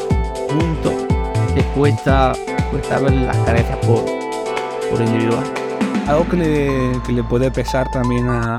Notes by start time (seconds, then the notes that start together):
Already playing: C4 G4 A4 B4 E5 F#5
0.00 shaker
0.10 A1 A4, kick, closed hi-hat, shaker
0.24 closed hi-hat, shaker
0.35 closed hi-hat, open hi-hat, shaker
0.49 C4 G4 A4 B4 E5, closed hi-hat, shaker
0.60 finger snap, kick, snare, closed hi-hat, shaker
0.74 A1, shaker
0.85 C4 G4 A4 B4 E5, closed hi-hat, open hi-hat, shaker
0.99 closed hi-hat, shaker
1.09 C4 G4 A4 B4 E5, kick, closed hi-hat, shaker
1.24 closed hi-hat, shaker
1.34 A2 C4 G4 A4 B4 E5, finger snap, closed hi-hat, open hi-hat, shaker
1.48 E2, closed hi-hat, shaker
1.59 finger snap, kick, snare, closed hi-hat, shaker
1.74 shaker
1.84 A2, open hi-hat, shaker
1.97 snare, closed hi-hat, shaker
2.08 A1 G4 A5, kick, closed hi-hat, shaker
2.23 closed hi-hat, shaker
2.33 closed hi-hat, open hi-hat, shaker
2.47 C4 G4 A4 B4 E5, closed hi-hat, shaker
2.58 finger snap, kick, snare, closed hi-hat, shaker
2.72 A1, shaker
2.83 C4 G4 A4 B4 E5, closed hi-hat, open hi-hat, shaker
2.97 closed hi-hat, shaker
3.08 G4, kick, closed hi-hat, shaker
3.22 shaker
3.33 A2 C4 G4 A4 B4 D5, closed hi-hat, open hi-hat, shaker
3.46 E2 C4 G4 A4 B4 E5, closed hi-hat, shaker
3.57 finger snap, kick, snare, closed hi-hat, shaker
3.72 shaker
3.82 A2, closed hi-hat, open hi-hat, shaker
3.96 snare, closed hi-hat, shaker
4.07 E4, closed hi-hat, shaker
4.21 closed hi-hat, shaker
4.32 closed hi-hat, open hi-hat, shaker
4.46 C4 F#4 G4 A4 B4 E5, closed hi-hat, shaker
4.56 finger snap, snare, closed hi-hat, shaker
4.71 closed hi-hat, shaker
4.81 C4 G4 A4 B4 E5, closed hi-hat, open hi-hat, shaker
4.95 closed hi-hat, shaker
5.06 C4 G4 A4 B4 E5, closed hi-hat, shaker
5.20 closed hi-hat, shaker
5.31 C4 G4 A4 B4 E5, finger snap, closed hi-hat, open hi-hat, shaker
5.45 closed hi-hat, shaker
5.56 finger snap, snare, closed hi-hat, shaker
5.70 closed hi-hat, shaker
5.81 C4 G4 A4 B4 E5, snare, closed hi-hat, open hi-hat, shaker
5.95 snare, closed hi-hat, open hi-hat, shaker
6.06 A1 A3 G4 C5 A5, closed hi-hat, downlifter
6.19 closed hi-hat
6.44 closed hi-hat
6.55 closed hi-hat
6.69 C6
6.80 C6
6.94 closed hi-hat
7.05 closed hi-hat
7.43 closed hi-hat
7.54 closed hi-hat
7.68 A5
7.93 closed hi-hat
8.04 C6, closed hi-hat
8.18 closed hi-hat
8.29 D6
8.42 closed hi-hat